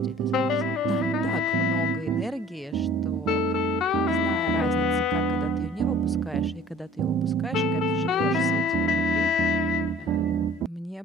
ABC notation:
X:1
M:4/4
L:1/16
Q:"Swing 16ths" 1/4=112
K:Em
V:1 name="Tenor saxophone"
z2 C D E D2 E E8 | z8 A2 A2 G2 E2- | E2 B,8 z6 | z8 A2 A2 G2 E2- |
E2 E8 z6 |]
V:2 name="Tine electric piano" clef=bass
z [A,,G,B,CG]4 z [A,,G,B,CE]4 z [A,,G,B,CE]3 z [A,,G,B,CE] | z4 [=F,,G,A,C_E]3 z [F,,G,A,CE]4 z [F,,G,A,CE]3 | z [E,,=F,^G,B,D]4 z [E,,F,G,B,D]4 z [E,,F,G,B,D]3 z [E,,F,G,B,D] | z4 [A,,E,G,B,C]3 z [A,,E,G,B,C]4 z [A,,E,G,B,C]3 |
z [E,,=F,^G,B,D]4 z [E,,F,G,B,D]4 z [E,,F,G,B,D]3 z [E,,F,G,B,E] |]